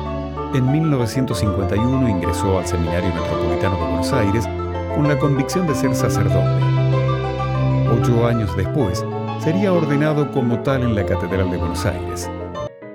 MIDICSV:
0, 0, Header, 1, 6, 480
1, 0, Start_track
1, 0, Tempo, 312500
1, 2001, Time_signature, 6, 2, 24, 8
1, 19464, End_track
2, 0, Start_track
2, 0, Title_t, "Flute"
2, 0, Program_c, 0, 73
2, 88, Note_on_c, 0, 85, 69
2, 180, Note_off_c, 0, 85, 0
2, 562, Note_on_c, 0, 86, 81
2, 654, Note_off_c, 0, 86, 0
2, 804, Note_on_c, 0, 88, 69
2, 896, Note_off_c, 0, 88, 0
2, 1040, Note_on_c, 0, 76, 80
2, 1132, Note_off_c, 0, 76, 0
2, 1277, Note_on_c, 0, 88, 91
2, 1369, Note_off_c, 0, 88, 0
2, 1520, Note_on_c, 0, 81, 76
2, 1613, Note_off_c, 0, 81, 0
2, 1756, Note_on_c, 0, 76, 75
2, 1848, Note_off_c, 0, 76, 0
2, 1998, Note_on_c, 0, 84, 94
2, 2090, Note_off_c, 0, 84, 0
2, 2244, Note_on_c, 0, 86, 66
2, 2336, Note_off_c, 0, 86, 0
2, 2480, Note_on_c, 0, 77, 73
2, 2572, Note_off_c, 0, 77, 0
2, 2721, Note_on_c, 0, 86, 82
2, 2813, Note_off_c, 0, 86, 0
2, 2958, Note_on_c, 0, 84, 71
2, 3051, Note_off_c, 0, 84, 0
2, 3203, Note_on_c, 0, 81, 83
2, 3295, Note_off_c, 0, 81, 0
2, 3443, Note_on_c, 0, 86, 89
2, 3535, Note_off_c, 0, 86, 0
2, 3683, Note_on_c, 0, 88, 82
2, 3775, Note_off_c, 0, 88, 0
2, 3920, Note_on_c, 0, 76, 84
2, 4012, Note_off_c, 0, 76, 0
2, 4159, Note_on_c, 0, 88, 89
2, 4251, Note_off_c, 0, 88, 0
2, 4396, Note_on_c, 0, 81, 80
2, 4488, Note_off_c, 0, 81, 0
2, 4632, Note_on_c, 0, 76, 90
2, 4725, Note_off_c, 0, 76, 0
2, 4872, Note_on_c, 0, 84, 102
2, 4964, Note_off_c, 0, 84, 0
2, 5114, Note_on_c, 0, 86, 76
2, 5206, Note_off_c, 0, 86, 0
2, 5358, Note_on_c, 0, 77, 93
2, 5450, Note_off_c, 0, 77, 0
2, 5597, Note_on_c, 0, 86, 96
2, 5689, Note_off_c, 0, 86, 0
2, 5840, Note_on_c, 0, 84, 87
2, 5932, Note_off_c, 0, 84, 0
2, 6079, Note_on_c, 0, 81, 86
2, 6172, Note_off_c, 0, 81, 0
2, 6314, Note_on_c, 0, 86, 93
2, 6407, Note_off_c, 0, 86, 0
2, 6556, Note_on_c, 0, 88, 83
2, 6648, Note_off_c, 0, 88, 0
2, 6805, Note_on_c, 0, 76, 88
2, 6897, Note_off_c, 0, 76, 0
2, 7045, Note_on_c, 0, 88, 100
2, 7137, Note_off_c, 0, 88, 0
2, 7286, Note_on_c, 0, 81, 89
2, 7378, Note_off_c, 0, 81, 0
2, 7515, Note_on_c, 0, 76, 92
2, 7608, Note_off_c, 0, 76, 0
2, 7758, Note_on_c, 0, 84, 113
2, 7851, Note_off_c, 0, 84, 0
2, 8003, Note_on_c, 0, 86, 84
2, 8095, Note_off_c, 0, 86, 0
2, 8242, Note_on_c, 0, 79, 85
2, 8334, Note_off_c, 0, 79, 0
2, 8481, Note_on_c, 0, 86, 97
2, 8574, Note_off_c, 0, 86, 0
2, 8722, Note_on_c, 0, 84, 86
2, 8814, Note_off_c, 0, 84, 0
2, 8957, Note_on_c, 0, 83, 89
2, 9049, Note_off_c, 0, 83, 0
2, 9199, Note_on_c, 0, 86, 96
2, 9291, Note_off_c, 0, 86, 0
2, 9438, Note_on_c, 0, 88, 89
2, 9530, Note_off_c, 0, 88, 0
2, 9680, Note_on_c, 0, 76, 92
2, 9772, Note_off_c, 0, 76, 0
2, 9914, Note_on_c, 0, 88, 103
2, 10006, Note_off_c, 0, 88, 0
2, 10152, Note_on_c, 0, 83, 92
2, 10245, Note_off_c, 0, 83, 0
2, 10391, Note_on_c, 0, 76, 88
2, 10483, Note_off_c, 0, 76, 0
2, 10633, Note_on_c, 0, 84, 108
2, 10725, Note_off_c, 0, 84, 0
2, 10871, Note_on_c, 0, 86, 75
2, 10964, Note_off_c, 0, 86, 0
2, 11110, Note_on_c, 0, 79, 89
2, 11202, Note_off_c, 0, 79, 0
2, 11349, Note_on_c, 0, 86, 103
2, 11441, Note_off_c, 0, 86, 0
2, 11592, Note_on_c, 0, 84, 77
2, 11684, Note_off_c, 0, 84, 0
2, 11829, Note_on_c, 0, 83, 85
2, 11922, Note_off_c, 0, 83, 0
2, 12081, Note_on_c, 0, 86, 93
2, 12173, Note_off_c, 0, 86, 0
2, 12316, Note_on_c, 0, 88, 87
2, 12409, Note_off_c, 0, 88, 0
2, 12562, Note_on_c, 0, 76, 82
2, 12654, Note_off_c, 0, 76, 0
2, 12799, Note_on_c, 0, 88, 100
2, 12891, Note_off_c, 0, 88, 0
2, 13036, Note_on_c, 0, 83, 85
2, 13128, Note_off_c, 0, 83, 0
2, 13281, Note_on_c, 0, 76, 86
2, 13373, Note_off_c, 0, 76, 0
2, 13520, Note_on_c, 0, 81, 93
2, 13613, Note_off_c, 0, 81, 0
2, 13761, Note_on_c, 0, 85, 70
2, 13853, Note_off_c, 0, 85, 0
2, 14001, Note_on_c, 0, 78, 78
2, 14093, Note_off_c, 0, 78, 0
2, 14239, Note_on_c, 0, 85, 86
2, 14331, Note_off_c, 0, 85, 0
2, 14476, Note_on_c, 0, 81, 71
2, 14568, Note_off_c, 0, 81, 0
2, 14723, Note_on_c, 0, 80, 69
2, 14815, Note_off_c, 0, 80, 0
2, 14958, Note_on_c, 0, 85, 89
2, 15050, Note_off_c, 0, 85, 0
2, 15202, Note_on_c, 0, 88, 76
2, 15294, Note_off_c, 0, 88, 0
2, 15444, Note_on_c, 0, 76, 76
2, 15536, Note_off_c, 0, 76, 0
2, 15678, Note_on_c, 0, 88, 86
2, 15770, Note_off_c, 0, 88, 0
2, 15917, Note_on_c, 0, 80, 71
2, 16009, Note_off_c, 0, 80, 0
2, 16155, Note_on_c, 0, 76, 73
2, 16247, Note_off_c, 0, 76, 0
2, 16392, Note_on_c, 0, 84, 82
2, 16484, Note_off_c, 0, 84, 0
2, 16636, Note_on_c, 0, 86, 65
2, 16728, Note_off_c, 0, 86, 0
2, 16875, Note_on_c, 0, 77, 68
2, 16968, Note_off_c, 0, 77, 0
2, 17114, Note_on_c, 0, 86, 73
2, 17207, Note_off_c, 0, 86, 0
2, 17360, Note_on_c, 0, 84, 68
2, 17452, Note_off_c, 0, 84, 0
2, 17597, Note_on_c, 0, 81, 62
2, 17689, Note_off_c, 0, 81, 0
2, 17833, Note_on_c, 0, 86, 81
2, 17925, Note_off_c, 0, 86, 0
2, 18079, Note_on_c, 0, 87, 68
2, 18171, Note_off_c, 0, 87, 0
2, 18319, Note_on_c, 0, 75, 65
2, 18411, Note_off_c, 0, 75, 0
2, 18560, Note_on_c, 0, 87, 72
2, 18652, Note_off_c, 0, 87, 0
2, 18804, Note_on_c, 0, 81, 69
2, 18896, Note_off_c, 0, 81, 0
2, 19049, Note_on_c, 0, 75, 73
2, 19141, Note_off_c, 0, 75, 0
2, 19285, Note_on_c, 0, 84, 97
2, 19377, Note_off_c, 0, 84, 0
2, 19464, End_track
3, 0, Start_track
3, 0, Title_t, "Grand piano"
3, 0, Program_c, 1, 0
3, 0, Note_on_c, 1, 81, 82
3, 85, Note_on_c, 1, 76, 70
3, 156, Note_off_c, 1, 81, 0
3, 394, Note_off_c, 1, 76, 0
3, 561, Note_on_c, 1, 69, 86
3, 810, Note_on_c, 1, 81, 67
3, 873, Note_off_c, 1, 69, 0
3, 1037, Note_on_c, 1, 78, 79
3, 1116, Note_off_c, 1, 81, 0
3, 1352, Note_off_c, 1, 78, 0
3, 1515, Note_on_c, 1, 73, 75
3, 1760, Note_on_c, 1, 69, 73
3, 1831, Note_off_c, 1, 73, 0
3, 1996, Note_on_c, 1, 74, 92
3, 2073, Note_off_c, 1, 69, 0
3, 2311, Note_off_c, 1, 74, 0
3, 2470, Note_on_c, 1, 72, 67
3, 2723, Note_on_c, 1, 81, 93
3, 2789, Note_off_c, 1, 72, 0
3, 2957, Note_on_c, 1, 76, 76
3, 3034, Note_off_c, 1, 81, 0
3, 3272, Note_off_c, 1, 76, 0
3, 3437, Note_on_c, 1, 69, 89
3, 3679, Note_on_c, 1, 81, 74
3, 3752, Note_off_c, 1, 69, 0
3, 3926, Note_on_c, 1, 77, 76
3, 3992, Note_off_c, 1, 81, 0
3, 4235, Note_off_c, 1, 77, 0
3, 4404, Note_on_c, 1, 72, 86
3, 4636, Note_on_c, 1, 69, 88
3, 4714, Note_off_c, 1, 72, 0
3, 4878, Note_on_c, 1, 74, 103
3, 4951, Note_off_c, 1, 69, 0
3, 5192, Note_off_c, 1, 74, 0
3, 5358, Note_on_c, 1, 72, 71
3, 5601, Note_on_c, 1, 81, 96
3, 5672, Note_off_c, 1, 72, 0
3, 5846, Note_on_c, 1, 76, 86
3, 5913, Note_off_c, 1, 81, 0
3, 6155, Note_off_c, 1, 76, 0
3, 6332, Note_on_c, 1, 69, 105
3, 6562, Note_on_c, 1, 81, 80
3, 6637, Note_off_c, 1, 69, 0
3, 6814, Note_on_c, 1, 77, 85
3, 6873, Note_off_c, 1, 81, 0
3, 7117, Note_off_c, 1, 77, 0
3, 7284, Note_on_c, 1, 72, 82
3, 7528, Note_on_c, 1, 69, 92
3, 7594, Note_off_c, 1, 72, 0
3, 7748, Note_on_c, 1, 72, 107
3, 7835, Note_off_c, 1, 69, 0
3, 8068, Note_off_c, 1, 72, 0
3, 8226, Note_on_c, 1, 71, 83
3, 8469, Note_on_c, 1, 79, 108
3, 8548, Note_off_c, 1, 71, 0
3, 8721, Note_on_c, 1, 74, 87
3, 8789, Note_off_c, 1, 79, 0
3, 9033, Note_off_c, 1, 74, 0
3, 9198, Note_on_c, 1, 67, 106
3, 9439, Note_on_c, 1, 79, 84
3, 9512, Note_off_c, 1, 67, 0
3, 9683, Note_on_c, 1, 76, 87
3, 9752, Note_off_c, 1, 79, 0
3, 9994, Note_off_c, 1, 76, 0
3, 10166, Note_on_c, 1, 71, 88
3, 10391, Note_on_c, 1, 67, 84
3, 10475, Note_off_c, 1, 71, 0
3, 10635, Note_on_c, 1, 72, 106
3, 10709, Note_off_c, 1, 67, 0
3, 10951, Note_off_c, 1, 72, 0
3, 11117, Note_on_c, 1, 71, 80
3, 11340, Note_on_c, 1, 79, 103
3, 11432, Note_off_c, 1, 71, 0
3, 11586, Note_on_c, 1, 74, 81
3, 11666, Note_off_c, 1, 79, 0
3, 11908, Note_off_c, 1, 74, 0
3, 12064, Note_on_c, 1, 67, 100
3, 12298, Note_on_c, 1, 79, 80
3, 12387, Note_off_c, 1, 67, 0
3, 12537, Note_on_c, 1, 76, 84
3, 12625, Note_off_c, 1, 79, 0
3, 12865, Note_off_c, 1, 76, 0
3, 13030, Note_on_c, 1, 71, 77
3, 13275, Note_on_c, 1, 67, 80
3, 13349, Note_off_c, 1, 71, 0
3, 13514, Note_on_c, 1, 73, 99
3, 13591, Note_off_c, 1, 67, 0
3, 13830, Note_off_c, 1, 73, 0
3, 13996, Note_on_c, 1, 69, 75
3, 14249, Note_on_c, 1, 80, 89
3, 14311, Note_off_c, 1, 69, 0
3, 14479, Note_on_c, 1, 76, 71
3, 14556, Note_off_c, 1, 80, 0
3, 14792, Note_off_c, 1, 76, 0
3, 14961, Note_on_c, 1, 68, 87
3, 15192, Note_on_c, 1, 80, 71
3, 15273, Note_off_c, 1, 68, 0
3, 15439, Note_on_c, 1, 78, 71
3, 15510, Note_off_c, 1, 80, 0
3, 15752, Note_off_c, 1, 78, 0
3, 15908, Note_on_c, 1, 69, 70
3, 16140, Note_on_c, 1, 68, 68
3, 16228, Note_off_c, 1, 69, 0
3, 16378, Note_on_c, 1, 74, 80
3, 16465, Note_off_c, 1, 68, 0
3, 16705, Note_off_c, 1, 74, 0
3, 16873, Note_on_c, 1, 72, 60
3, 17108, Note_on_c, 1, 81, 78
3, 17190, Note_off_c, 1, 72, 0
3, 17356, Note_on_c, 1, 75, 65
3, 17428, Note_off_c, 1, 81, 0
3, 17671, Note_off_c, 1, 75, 0
3, 17838, Note_on_c, 1, 69, 77
3, 18067, Note_on_c, 1, 81, 65
3, 18152, Note_off_c, 1, 69, 0
3, 18305, Note_on_c, 1, 77, 68
3, 18388, Note_off_c, 1, 81, 0
3, 18627, Note_off_c, 1, 77, 0
3, 18779, Note_on_c, 1, 72, 62
3, 19039, Note_on_c, 1, 69, 66
3, 19105, Note_off_c, 1, 72, 0
3, 19272, Note_on_c, 1, 74, 99
3, 19352, Note_off_c, 1, 69, 0
3, 19464, Note_off_c, 1, 74, 0
3, 19464, End_track
4, 0, Start_track
4, 0, Title_t, "Violin section"
4, 0, Program_c, 2, 48
4, 0, Note_on_c, 2, 66, 67
4, 0, Note_on_c, 2, 73, 68
4, 1703, Note_off_c, 2, 66, 0
4, 1704, Note_off_c, 2, 73, 0
4, 1990, Note_on_c, 2, 64, 80
4, 1995, Note_on_c, 2, 69, 78
4, 7454, Note_off_c, 2, 64, 0
4, 7457, Note_off_c, 2, 69, 0
4, 7766, Note_on_c, 2, 64, 94
4, 7767, Note_on_c, 2, 71, 84
4, 13222, Note_off_c, 2, 64, 0
4, 13223, Note_off_c, 2, 71, 0
4, 13513, Note_on_c, 2, 61, 85
4, 13515, Note_on_c, 2, 69, 82
4, 16095, Note_off_c, 2, 61, 0
4, 16096, Note_off_c, 2, 69, 0
4, 16382, Note_on_c, 2, 69, 68
4, 16383, Note_on_c, 2, 63, 67
4, 18970, Note_off_c, 2, 69, 0
4, 18971, Note_off_c, 2, 63, 0
4, 19263, Note_on_c, 2, 62, 84
4, 19264, Note_on_c, 2, 72, 82
4, 19464, Note_off_c, 2, 62, 0
4, 19464, Note_off_c, 2, 72, 0
4, 19464, End_track
5, 0, Start_track
5, 0, Title_t, "Vibraphone"
5, 0, Program_c, 3, 11
5, 84, Note_on_c, 3, 61, 86
5, 313, Note_on_c, 3, 73, 69
5, 394, Note_off_c, 3, 61, 0
5, 559, Note_on_c, 3, 62, 76
5, 630, Note_off_c, 3, 73, 0
5, 872, Note_off_c, 3, 62, 0
5, 1040, Note_on_c, 3, 66, 72
5, 1287, Note_on_c, 3, 69, 72
5, 1352, Note_off_c, 3, 66, 0
5, 1522, Note_on_c, 3, 64, 82
5, 1595, Note_off_c, 3, 69, 0
5, 1833, Note_off_c, 3, 64, 0
5, 1998, Note_on_c, 3, 69, 79
5, 2235, Note_on_c, 3, 65, 85
5, 2312, Note_off_c, 3, 69, 0
5, 2476, Note_on_c, 3, 72, 76
5, 2551, Note_off_c, 3, 65, 0
5, 2791, Note_off_c, 3, 72, 0
5, 2962, Note_on_c, 3, 60, 92
5, 3201, Note_on_c, 3, 72, 80
5, 3273, Note_off_c, 3, 60, 0
5, 3444, Note_on_c, 3, 62, 81
5, 3513, Note_off_c, 3, 72, 0
5, 3754, Note_off_c, 3, 62, 0
5, 3921, Note_on_c, 3, 65, 81
5, 4165, Note_on_c, 3, 69, 76
5, 4233, Note_off_c, 3, 65, 0
5, 4406, Note_on_c, 3, 64, 86
5, 4474, Note_off_c, 3, 69, 0
5, 4715, Note_off_c, 3, 64, 0
5, 4888, Note_on_c, 3, 69, 86
5, 5118, Note_on_c, 3, 65, 110
5, 5195, Note_off_c, 3, 69, 0
5, 5362, Note_on_c, 3, 72, 87
5, 5432, Note_off_c, 3, 65, 0
5, 5673, Note_off_c, 3, 72, 0
5, 5850, Note_on_c, 3, 60, 104
5, 6086, Note_on_c, 3, 72, 83
5, 6156, Note_off_c, 3, 60, 0
5, 6331, Note_on_c, 3, 62, 89
5, 6395, Note_off_c, 3, 72, 0
5, 6636, Note_off_c, 3, 62, 0
5, 6799, Note_on_c, 3, 65, 88
5, 7047, Note_on_c, 3, 69, 93
5, 7112, Note_off_c, 3, 65, 0
5, 7291, Note_on_c, 3, 64, 95
5, 7355, Note_off_c, 3, 69, 0
5, 7596, Note_off_c, 3, 64, 0
5, 7764, Note_on_c, 3, 71, 94
5, 8005, Note_on_c, 3, 67, 114
5, 8074, Note_off_c, 3, 71, 0
5, 8247, Note_on_c, 3, 72, 88
5, 8314, Note_off_c, 3, 67, 0
5, 8555, Note_off_c, 3, 72, 0
5, 8728, Note_on_c, 3, 60, 114
5, 8961, Note_on_c, 3, 72, 92
5, 9036, Note_off_c, 3, 60, 0
5, 9204, Note_on_c, 3, 62, 92
5, 9273, Note_off_c, 3, 72, 0
5, 9514, Note_off_c, 3, 62, 0
5, 9680, Note_on_c, 3, 67, 90
5, 9915, Note_on_c, 3, 71, 87
5, 9993, Note_off_c, 3, 67, 0
5, 10160, Note_on_c, 3, 64, 100
5, 10231, Note_off_c, 3, 71, 0
5, 10473, Note_off_c, 3, 64, 0
5, 10634, Note_on_c, 3, 71, 96
5, 10880, Note_on_c, 3, 67, 107
5, 10950, Note_off_c, 3, 71, 0
5, 11122, Note_on_c, 3, 72, 86
5, 11193, Note_off_c, 3, 67, 0
5, 11433, Note_off_c, 3, 72, 0
5, 11602, Note_on_c, 3, 60, 100
5, 11839, Note_on_c, 3, 72, 81
5, 11913, Note_off_c, 3, 60, 0
5, 12075, Note_on_c, 3, 62, 85
5, 12152, Note_off_c, 3, 72, 0
5, 12391, Note_off_c, 3, 62, 0
5, 12557, Note_on_c, 3, 67, 78
5, 12798, Note_on_c, 3, 71, 87
5, 12872, Note_off_c, 3, 67, 0
5, 13032, Note_on_c, 3, 64, 92
5, 13112, Note_off_c, 3, 71, 0
5, 13350, Note_off_c, 3, 64, 0
5, 13520, Note_on_c, 3, 69, 80
5, 13758, Note_on_c, 3, 68, 90
5, 13833, Note_off_c, 3, 69, 0
5, 13997, Note_on_c, 3, 73, 79
5, 14072, Note_off_c, 3, 68, 0
5, 14312, Note_off_c, 3, 73, 0
5, 14479, Note_on_c, 3, 61, 90
5, 14717, Note_on_c, 3, 73, 73
5, 14792, Note_off_c, 3, 61, 0
5, 14958, Note_on_c, 3, 64, 73
5, 15032, Note_off_c, 3, 73, 0
5, 15272, Note_off_c, 3, 64, 0
5, 15431, Note_on_c, 3, 68, 71
5, 15675, Note_on_c, 3, 69, 72
5, 15749, Note_off_c, 3, 68, 0
5, 15908, Note_on_c, 3, 66, 78
5, 15991, Note_off_c, 3, 69, 0
5, 16228, Note_off_c, 3, 66, 0
5, 16402, Note_on_c, 3, 69, 74
5, 16647, Note_on_c, 3, 65, 80
5, 16713, Note_off_c, 3, 69, 0
5, 16885, Note_on_c, 3, 72, 69
5, 16955, Note_off_c, 3, 65, 0
5, 17194, Note_off_c, 3, 72, 0
5, 17360, Note_on_c, 3, 60, 80
5, 17606, Note_on_c, 3, 72, 64
5, 17673, Note_off_c, 3, 60, 0
5, 17848, Note_on_c, 3, 62, 66
5, 17915, Note_off_c, 3, 72, 0
5, 18155, Note_off_c, 3, 62, 0
5, 18321, Note_on_c, 3, 65, 70
5, 18571, Note_on_c, 3, 69, 68
5, 18633, Note_off_c, 3, 65, 0
5, 18801, Note_on_c, 3, 63, 69
5, 18877, Note_off_c, 3, 69, 0
5, 19113, Note_off_c, 3, 63, 0
5, 19464, End_track
6, 0, Start_track
6, 0, Title_t, "Double bass section"
6, 0, Program_c, 4, 48
6, 0, Note_on_c, 4, 38, 65
6, 1845, Note_off_c, 4, 38, 0
6, 1997, Note_on_c, 4, 41, 72
6, 7602, Note_off_c, 4, 41, 0
6, 7754, Note_on_c, 4, 36, 83
6, 13360, Note_off_c, 4, 36, 0
6, 13505, Note_on_c, 4, 45, 74
6, 16235, Note_off_c, 4, 45, 0
6, 16401, Note_on_c, 4, 41, 71
6, 19124, Note_off_c, 4, 41, 0
6, 19279, Note_on_c, 4, 34, 81
6, 19464, Note_off_c, 4, 34, 0
6, 19464, End_track
0, 0, End_of_file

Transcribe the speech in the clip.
En 1951 ingresó al Seminario Metropolitano de Buenos Aires con la convicción de ser sacerdote. Ocho años después, sería ordenado como tal en la Catedral de Buenos Aires.